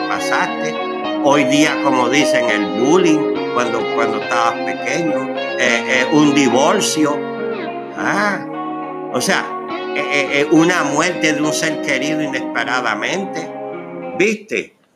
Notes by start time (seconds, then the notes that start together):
Already playing: D#3 C#4 F#4 C5
0.17 C#4 C#5
0.47 A#3
0.75 F#4
1.04 G#2 D#4 D#5
1.33 C4 D#5
1.62 D#4 C5
1.91 C4
2.19 D#4 D#5
2.48 C4 G#4
2.77 F#3
3.07 D#4
3.36 C#3 F4 A#4
3.64 C4 A#4
3.80 G#4
3.91 F4
4.21 C4 C5
4.50 F4
4.79 C4
5.07 G#3
5.35 F4 C#5
5.65 A#2 F4 A#4
5.93 C#4 A#4
6.22 F4 G#4
6.51 C#4 A#4
6.80 C#3
7.09 A#3
7.38 G#3
7.67 F4
7.96 D#3
8.24 C#4
8.53 F#4
8.82 C#4
9.12 A#3
9.41 F#4
9.68 C#4 F#4
9.98 F#4
10.26 G#2 A#4
10.54 C4 C5
10.84 D#4
11.13 C4
11.42 F#3 D#5
11.70 D#4
11.99 C4
12.28 D#4
12.55 C#3
12.86 G#3
13.15 C4
13.43 G#3
13.73 F3
14.02 C4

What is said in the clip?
pasaste. Hoy día, como dicen, el bullying, cuando, cuando estabas pequeño, eh, eh, un divorcio, ah, o sea, eh, una muerte de un ser querido inesperadamente. ¿Viste?